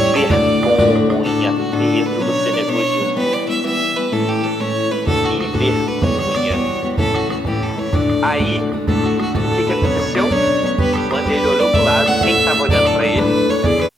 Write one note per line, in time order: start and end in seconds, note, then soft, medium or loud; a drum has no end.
0.00 0.15 A2 medium
0.00 0.14 G3 medium
0.00 0.15 C#4 medium
0.00 0.16 E4 medium
0.00 0.16 G4 loud
0.00 0.93 B4 medium
0.00 0.17 C#5 loud
0.00 0.37 C#5 medium
0.00 1.08 E5 loud
0.14 0.30 G3 medium
0.14 0.30 C#4 medium
0.14 0.30 E4 medium
0.14 0.30 G4 medium
0.14 0.32 A4 medium
0.14 bodhran medium
0.29 0.62 D2 medium
0.29 0.62 A2 loud
0.29 0.61 D3 medium
0.29 0.62 A3 loud
0.29 0.62 D4 medium
0.29 0.63 F#4 loud
0.29 0.94 D5 medium
0.29 2.16 D5 medium
0.29 bodhran medium
0.48 bodhran soft
0.61 0.77 D3 medium
0.61 0.78 A3 medium
0.61 0.77 D4 medium
0.61 0.78 F#4 medium
0.61 bodhran medium
0.77 1.10 D2 loud
0.77 1.10 A2 medium
0.77 1.09 D3 loud
0.77 1.10 A3 loud
0.77 1.10 D4 loud
0.77 1.11 F#4 loud
0.77 bodhran medium
0.86 bodhran soft
0.96 bodhran medium
1.09 1.24 D3 medium
1.09 1.24 A3 medium
1.09 1.24 D4 medium
1.09 1.25 F#4 medium
1.09 bodhran medium
1.24 1.57 D2 medium
1.24 1.57 A2 medium
1.24 1.57 D3 medium
1.24 1.58 A3 medium
1.24 1.57 D4 medium
1.24 1.58 F#4 medium
1.24 1.44 A4 medium
1.43 1.57 F#4 medium
1.58 1.71 D3 medium
1.58 1.72 A3 medium
1.58 1.71 D4 medium
1.58 1.74 F#4 medium
1.58 1.72 F#4 medium
1.72 2.05 D2 medium
1.72 2.05 A2 medium
1.72 2.04 D3 medium
1.72 2.04 A3 medium
1.72 2.04 D4 medium
1.72 2.05 F#4 medium
1.72 2.07 A4 medium
2.05 2.19 D3 medium
2.05 2.19 A3 medium
2.05 2.19 D4 medium
2.05 2.20 F#4 medium
2.05 2.23 B4 medium
2.19 2.52 B2 medium
2.19 2.50 F#3 medium
2.19 2.51 B3 medium
2.19 2.52 C#4 medium
2.19 2.52 D4 medium
2.19 2.55 C#5 loud
2.51 2.67 F#3 medium
2.51 2.67 B3 medium
2.51 2.67 C#4 medium
2.51 2.67 D4 medium
2.51 2.71 D5 medium
2.67 3.00 B2 medium
2.67 2.99 F#3 medium
2.67 2.99 B3 medium
2.67 3.00 C#4 medium
2.67 3.01 D4 medium
2.67 3.05 C#5 loud
3.00 3.15 F#3 medium
3.00 3.15 B3 medium
3.00 3.16 C#4 medium
3.00 3.17 D4 medium
3.16 3.46 E3 medium
3.16 3.47 G3 loud
3.16 3.48 B3 loud
3.16 3.48 E4 medium
3.16 3.35 B4 loud
3.34 3.48 D5 medium
3.47 3.62 E3 medium
3.47 3.63 G3 medium
3.47 3.63 B3 medium
3.47 3.64 E4 medium
3.47 3.63 E5 medium
3.64 3.95 E3 medium
3.64 3.96 G3 medium
3.64 3.96 B3 medium
3.64 3.96 E4 medium
3.64 3.98 E5 loud
3.96 4.11 E3 soft
3.96 4.12 G3 medium
3.96 4.12 B3 medium
3.96 4.12 E4 medium
3.96 4.14 B4 medium
4.12 4.44 A2 medium
4.12 4.42 E3 medium
4.12 4.43 A3 medium
4.12 4.44 C#4 medium
4.12 4.43 E4 medium
4.12 4.30 A4 medium
4.29 4.45 G4 medium
4.43 4.59 E3 medium
4.43 4.59 A3 medium
4.43 4.59 C#4 medium
4.43 4.59 E4 medium
4.43 4.62 A4 medium
4.59 4.92 A2 medium
4.59 4.89 E3 medium
4.59 4.90 A3 medium
4.59 4.91 C#4 medium
4.59 4.91 E4 medium
4.59 4.93 C#5 medium
4.90 5.06 E3 medium
4.90 5.06 A3 medium
4.90 5.07 C#4 medium
4.90 5.07 E4 medium
4.90 5.06 B4 medium
5.06 5.39 D2 medium
5.06 5.39 A2 medium
5.06 5.36 D3 medium
5.06 5.37 A3 medium
5.06 5.39 D4 medium
5.06 5.39 F#4 medium
5.06 5.27 A4 medium
5.06 bodhran medium
5.24 5.38 F#4 medium
5.24 bodhran medium
5.38 5.53 D3 medium
5.38 5.53 A3 medium
5.38 5.53 D4 medium
5.38 5.56 F#4 medium
5.38 5.53 F#4 medium
5.38 bodhran medium
5.53 5.86 D2 medium
5.53 5.86 A2 medium
5.53 5.85 D3 medium
5.53 5.86 A3 medium
5.53 5.86 D4 medium
5.53 5.87 F#4 medium
5.53 5.89 A4 medium
5.53 bodhran medium
5.72 bodhran soft
5.86 6.01 D3 medium
5.86 6.01 A3 medium
5.86 6.01 D4 medium
5.86 6.02 F#4 medium
5.86 6.05 B4 medium
6.01 6.34 E3 medium
6.01 6.34 G3 medium
6.01 6.34 B3 medium
6.01 6.35 F#4 medium
6.01 6.19 C#5 loud
6.01 bodhran medium
6.19 6.37 C#5 medium
6.19 bodhran medium
6.35 6.49 E3 medium
6.35 6.50 G3 medium
6.35 6.50 B3 medium
6.35 6.50 F#4 medium
6.35 6.53 D5 medium
6.35 bodhran medium
6.50 6.81 E3 medium
6.50 6.81 G3 medium
6.50 6.82 B3 medium
6.50 6.83 F#4 medium
6.50 6.87 C#5 medium
6.50 bodhran medium
6.68 bodhran soft
6.82 6.97 E3 medium
6.82 6.98 G3 medium
6.82 6.98 B3 medium
6.82 6.99 F#4 medium
6.98 7.30 A2 medium
6.98 7.28 E3 medium
6.98 7.30 A3 medium
6.98 7.29 C#4 medium
6.98 7.30 E4 medium
6.98 7.17 A4 medium
6.98 bodhran medium
7.14 7.30 F#4 medium
7.14 bodhran medium
7.29 7.45 E3 medium
7.29 7.45 A3 medium
7.29 7.46 C#4 medium
7.29 7.46 E4 medium
7.29 7.38 F#4 medium
7.29 bodhran medium
7.45 7.78 A2 medium
7.45 7.75 E3 medium
7.45 7.76 A3 medium
7.45 7.76 C#4 medium
7.45 7.77 E4 medium
7.45 7.64 G4 medium
7.45 bodhran medium
7.62 7.81 A4 medium
7.62 bodhran soft
7.77 7.93 E3 medium
7.77 7.92 A3 medium
7.77 7.93 C#4 medium
7.77 7.93 E4 medium
7.77 7.96 C#5 medium
7.92 8.25 D2 medium
7.92 8.25 A2 medium
7.92 8.24 D3 medium
7.92 8.24 A3 medium
7.92 8.25 D4 medium
7.92 8.26 F#4 medium
7.92 8.58 D5 medium
7.92 bodhran medium
8.10 bodhran medium
8.24 8.38 D3 medium
8.24 8.39 A3 medium
8.24 8.39 D4 medium
8.24 8.39 F#4 medium
8.24 bodhran medium
8.39 8.72 D2 medium
8.39 8.72 A2 medium
8.39 8.72 D3 medium
8.39 8.72 A3 medium
8.39 8.73 D4 medium
8.39 8.73 F#4 medium
8.39 bodhran medium
8.56 bodhran soft
8.72 8.87 D3 medium
8.72 8.87 A3 medium
8.72 8.87 D4 medium
8.72 8.87 F#4 medium
8.72 bodhran soft
8.87 9.20 D2 medium
8.87 9.20 A2 medium
8.87 9.19 D3 medium
8.87 9.19 A3 medium
8.87 9.21 D4 medium
8.87 9.20 F#4 medium
8.87 9.34 A4 medium
8.87 9.07 A4 medium
8.87 bodhran medium
9.04 9.18 F#4 medium
9.04 9.21 F#4 medium
9.04 bodhran soft
9.18 9.34 D3 medium
9.18 9.34 A3 medium
9.18 9.35 D4 medium
9.18 11.03 F#4 medium
9.18 9.35 F#4 medium
9.18 bodhran medium
9.34 9.68 D2 medium
9.34 9.68 A2 medium
9.34 9.66 D3 medium
9.34 9.67 A3 medium
9.34 9.68 D4 medium
9.34 9.68 F#4 medium
9.34 9.51 A4 medium
9.34 9.71 A4 medium
9.34 bodhran medium
9.51 11.71 A4 medium
9.51 bodhran soft
9.67 9.83 D3 medium
9.67 9.83 A3 medium
9.67 9.83 D4 medium
9.67 9.84 F#4 medium
9.67 10.79 B4 medium
9.67 9.86 B4 medium
9.82 10.16 B2 medium
9.82 10.13 F#3 medium
9.82 10.14 B3 medium
9.82 10.15 C#4 medium
9.82 10.15 D4 medium
9.82 10.00 C#5 medium
9.82 10.16 C#5 medium
9.82 bodhran medium
10.00 10.21 C#5 medium
10.00 bodhran medium
10.15 10.30 F#3 medium
10.15 10.30 B3 medium
10.15 10.30 C#4 medium
10.15 10.31 D4 medium
10.15 10.37 D5 medium
10.15 10.34 D5 medium
10.15 bodhran medium
10.30 10.63 B2 medium
10.30 10.62 F#3 medium
10.30 10.62 B3 medium
10.30 10.63 C#4 medium
10.30 10.63 D4 medium
10.30 11.65 C#5 medium
10.30 10.68 C#5 loud
10.30 bodhran medium
10.47 bodhran soft
10.63 10.77 F#3 medium
10.63 10.77 B3 medium
10.63 10.78 C#4 medium
10.63 10.77 D4 medium
10.78 11.09 G3 medium
10.78 11.10 B3 medium
10.78 11.11 D4 medium
10.78 11.11 G4 loud
10.78 11.25 B4 medium
10.78 10.94 B4 medium
10.78 bodhran medium
10.93 11.11 G4 medium
10.93 10.99 A4 medium
10.93 bodhran medium
10.97 11.11 G4 medium
11.11 11.25 G3 medium
11.11 11.26 B3 medium
11.11 11.27 D4 medium
11.11 12.12 G4 medium
11.11 11.29 G4 medium
11.11 11.27 G4 medium
11.11 bodhran medium
11.26 11.57 G3 medium
11.26 11.58 B3 medium
11.26 11.59 D4 medium
11.26 11.59 G4 medium
11.26 13.16 B4 medium
11.26 11.61 B4 loud
11.26 bodhran medium
11.44 bodhran soft
11.59 11.74 G3 medium
11.59 11.74 B3 medium
11.59 11.75 D4 medium
11.59 11.75 G4 medium
11.59 12.69 D5 medium
11.59 11.76 D5 loud
11.73 12.06 A2 medium
11.73 12.06 A3 medium
11.73 12.07 C#4 medium
11.73 12.07 E4 medium
11.73 12.07 A4 medium
11.73 12.22 E5 medium
11.73 12.09 E5 loud
11.73 bodhran medium
11.91 bodhran medium
12.06 12.22 A3 medium
12.06 12.22 C#4 medium
12.06 12.22 E4 medium
12.06 12.23 A4 medium
12.06 13.66 F#5 medium
12.06 12.24 F#5 loud
12.06 bodhran medium
12.21 12.54 A2 medium
12.21 12.52 A3 medium
12.21 12.53 C#4 medium
12.21 12.54 E4 medium
12.21 12.54 A4 medium
12.21 13.89 E5 medium
12.21 12.58 E5 loud
12.21 bodhran medium
12.38 bodhran soft
12.53 12.69 A3 medium
12.53 12.69 C#4 medium
12.53 12.70 E4 medium
12.53 12.70 A4 medium
12.53 bodhran medium
12.69 13.02 D2 medium
12.69 13.02 A2 medium
12.69 13.00 F#3 medium
12.69 13.02 A3 medium
12.69 13.01 D4 loud
12.69 13.02 A4 loud
12.69 13.55 D5 medium
12.69 12.88 D5 loud
12.69 bodhran medium
12.86 13.02 A4 medium
12.86 13.01 A4 loud
12.86 bodhran medium
13.01 13.17 F#3 medium
13.01 13.17 A3 medium
13.01 13.17 D4 medium
13.01 13.89 A4 medium
13.01 13.18 A4 medium
13.01 13.20 A4 medium
13.01 bodhran medium
13.16 13.49 D2 medium
13.16 13.49 A2 medium
13.16 13.47 F#3 medium
13.16 13.49 A3 medium
13.16 13.48 D4 medium
13.16 13.50 A4 medium
13.16 13.79 B4 medium
13.16 13.51 B4 loud
13.16 bodhran medium
13.33 bodhran soft
13.49 13.63 F#3 medium
13.49 13.64 A3 medium
13.49 13.63 D4 medium
13.49 13.64 A4 medium
13.49 13.69 C#5 medium
13.49 13.67 C#5 medium
13.63 13.89 D3 medium
13.63 13.89 E3 medium
13.63 13.89 B3 medium
13.63 13.89 E4 medium
13.63 13.89 G#4 medium
13.63 13.82 D5 medium
13.63 13.83 D5 loud
13.63 bodhran medium
13.76 13.89 B4 medium
13.76 13.89 C#5 soft
13.76 bodhran medium
13.82 13.89 B4 medium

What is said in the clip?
vergonha, Pedro, você negou Jesus. Que vergonha. Aí, o que, que aconteceu? Quando ele olhou para o lado, quem estava olhando para ele?